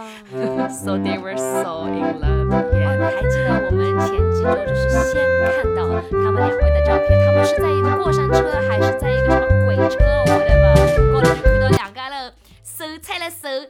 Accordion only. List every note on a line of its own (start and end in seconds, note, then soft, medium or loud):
0.30 0.66 C3 soft
0.55 0.65 G3 medium
0.55 0.66 C4 soft
0.55 0.66 E4 medium
0.78 1.14 G2 medium
1.03 1.13 G3 soft
1.03 1.14 C4 soft
1.03 1.14 E4 soft
1.27 1.63 C3 medium
1.51 1.62 G3 medium
1.51 1.62 C4 soft
1.51 1.63 E4 medium
1.75 2.12 G2 medium
1.99 2.10 G3 soft
1.99 2.11 C4 soft
1.99 2.11 E4 soft
2.48 2.59 G3 medium
2.48 2.60 C4 soft
2.48 2.61 E4 soft
2.97 3.08 G3 soft
2.97 3.08 C4 soft
2.97 3.09 E4 medium
3.47 3.57 G3 soft
3.47 3.57 C4 soft
3.47 3.58 E4 medium
3.94 4.05 G3 soft
3.94 4.05 C4 soft
3.94 4.06 E4 soft
4.43 4.53 A3 soft
4.43 4.53 C4 medium
4.43 4.54 F4 medium
4.91 5.01 A3 soft
4.91 5.02 C4 soft
4.91 5.02 F4 medium
5.39 5.50 A3 medium
5.39 5.50 C4 soft
5.39 5.50 F4 medium
5.88 5.99 A3 soft
5.88 5.99 C4 soft
5.88 6.00 F4 soft
6.37 6.47 B3 medium
6.37 6.48 D4 soft
6.37 6.48 G4 medium
6.85 6.96 B3 soft
6.85 6.96 D4 soft
6.85 6.97 G4 medium
7.33 7.44 B3 medium
7.33 7.45 D4 soft
7.33 7.45 G4 medium
7.82 7.93 B3 medium
7.82 7.93 D4 soft
7.82 7.94 G4 medium
8.30 8.41 C4 medium
8.30 8.41 E4 medium
8.30 8.42 G4 medium
8.78 8.89 C4 soft
8.78 8.89 E4 soft
8.78 8.90 G4 medium
9.27 9.37 C4 medium
9.27 9.38 E4 medium
9.27 9.38 G4 medium
9.77 9.87 C4 medium
9.77 9.87 E4 medium
9.77 9.88 G4 medium
10.26 10.36 B3 medium
10.26 10.36 D4 medium
10.26 10.37 G4 medium
10.73 10.84 B3 medium
10.73 10.84 D4 soft
10.73 10.85 G4 medium
11.21 11.32 C4 medium
11.21 11.32 E4 medium
11.21 11.33 G4 medium
11.69 11.77 C4 soft
11.69 11.77 E4 medium
11.69 11.77 G4 medium